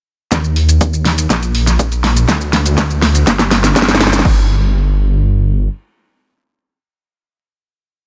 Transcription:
0.32 D#2, kick, snare, closed hi-hat, shaker
0.44 shaker
0.56 open hi-hat
0.69 closed hi-hat, shaker
0.81 kick, closed hi-hat, shaker
0.93 shaker
1.05 snare, open hi-hat
1.18 closed hi-hat, shaker
1.30 A#1, kick, snare, closed hi-hat, shaker
1.43 closed hi-hat, shaker
1.55 open hi-hat
1.67 snare, closed hi-hat, shaker
1.79 kick, closed hi-hat, shaker
1.92 closed hi-hat, shaker
2.04 snare, open hi-hat
2.16 closed hi-hat, shaker
2.28 D2, kick, snare, closed hi-hat, shaker
2.41 shaker
2.53 snare, open hi-hat
2.66 closed hi-hat, shaker
2.78 kick, snare, closed hi-hat, shaker
2.90 shaker
3.02 snare, open hi-hat
3.15 closed hi-hat, shaker
3.27 G1, kick, snare, closed hi-hat, shaker
3.39 snare, closed hi-hat, shaker
3.51 snare, open hi-hat
3.64 snare, closed hi-hat, shaker
3.76 kick, snare, closed hi-hat, shaker
3.82 snare
3.88 snare, closed hi-hat, shaker
3.95 snare
4.01 snare, open hi-hat
4.07 snare
4.13 snare, closed hi-hat, shaker
4.19 snare
4.25 G1, kick, crash

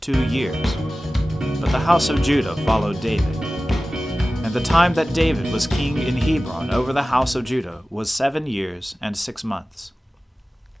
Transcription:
0.14 D#2 D#3 A#3 C#4 F#4 A#4 D#5, kick, closed hi-hat
0.28 muted clean electric guitar stroke, closed hi-hat
0.39 muted clean electric guitar stroke, open hi-hat
0.53 D#2 C#4 F#4 A#4 D#5, closed hi-hat
0.64 muted clean electric guitar stroke, kick, snare
0.78 D#3, muted clean electric guitar stroke, closed hi-hat
0.89 open hi-hat
1.03 D#2, muted clean electric guitar stroke, closed hi-hat
1.14 D#2, muted clean electric guitar stroke, kick, closed hi-hat
1.30 muted clean electric guitar stroke, closed hi-hat
1.41 C#2 C#4 F#4 A#4 D#5, open hi-hat
1.54 muted clean electric guitar stroke, closed hi-hat
1.66 D#2, muted clean electric guitar stroke, kick, snare
1.80 muted clean electric guitar stroke, closed hi-hat
1.90 D2 C#4 F#4 A#4 D#5, open hi-hat
2.05 C#4 F#4 A#4 D#5, closed hi-hat
2.16 D#2 C#4 F#4 A#4 D#5, kick, closed hi-hat
2.31 muted clean electric guitar stroke, closed hi-hat
2.41 muted clean electric guitar stroke, open hi-hat
2.57 D#3 C#4 F#4 A#4 D#5, closed hi-hat
2.68 D#3, muted clean electric guitar stroke, kick, snare
2.82 muted clean electric guitar stroke, closed hi-hat
2.93 open hi-hat
3.06 D#2, muted clean electric guitar stroke, closed hi-hat
3.17 D#3, muted clean electric guitar stroke, kick, closed hi-hat
3.30 muted clean electric guitar stroke, closed hi-hat
3.42 C#4 F#4 A#4 D#5, open hi-hat
3.56 D#2, muted clean electric guitar stroke, closed hi-hat
3.67 D#3, muted clean electric guitar stroke, kick, snare
3.82 muted clean electric guitar stroke, closed hi-hat
3.92 D#2 C#4 F#4 A#4 D#5, open hi-hat
4.06 A#1 C#4 F#4 A#4 D#5, closed hi-hat
4.18 B1 B3 D#4 F#4 A#4 D#5, kick, closed hi-hat, tambourine
4.32 muted clean electric guitar stroke, closed hi-hat
4.43 muted clean electric guitar stroke, open hi-hat, tambourine
4.57 B1 B3 F#4 A#4 D#5, closed hi-hat
4.69 muted clean electric guitar stroke, muted fingered electric bass stroke, kick, snare, tambourine
4.83 B2, muted clean electric guitar stroke, closed hi-hat
4.94 open hi-hat, tambourine
5.08 B1, muted clean electric guitar stroke, closed hi-hat
5.19 B1, muted clean electric guitar stroke, kick, closed hi-hat
5.32 muted clean electric guitar stroke, closed hi-hat
5.44 A#1 B3 F#4 A#4 D#5, open hi-hat, tambourine
5.59 muted clean electric guitar stroke, closed hi-hat
5.70 B1, kick, snare, tambourine
5.85 muted clean electric guitar stroke, closed hi-hat
5.96 A#1 B3 F#4 A#4 D#5, open hi-hat
6.09 muted clean electric guitar stroke, closed hi-hat
6.21 B1 B3 F#4 A#4 D#5, kick, closed hi-hat, tambourine
6.36 muted clean electric guitar stroke, closed hi-hat
6.46 muted clean electric guitar stroke, open hi-hat, tambourine
6.60 B2 B3 F#4 A#4 D#5, closed hi-hat
6.71 B2, muted clean electric guitar stroke, kick, snare, tambourine
6.85 muted clean electric guitar stroke, closed hi-hat
6.96 open hi-hat, tambourine
7.10 B1, muted clean electric guitar stroke, closed hi-hat
7.20 B2, muted clean electric guitar stroke, kick, closed hi-hat, tambourine
7.35 muted clean electric guitar stroke, closed hi-hat
7.45 B3 F#4 A#4 D#5, open hi-hat, tambourine
7.60 B1, muted clean electric guitar stroke, closed hi-hat
7.71 B2, muted clean electric guitar stroke, kick, snare, tambourine
7.85 muted clean electric guitar stroke
7.95 C#2 B3 F#4 A#4 D#5, snare
8.10 A#1 B3 F#4 A#4 D#5, snare

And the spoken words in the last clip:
two years. But the house of Judah followed David. And the time that David was king in Hebron over the house of Judah was seven years and six months.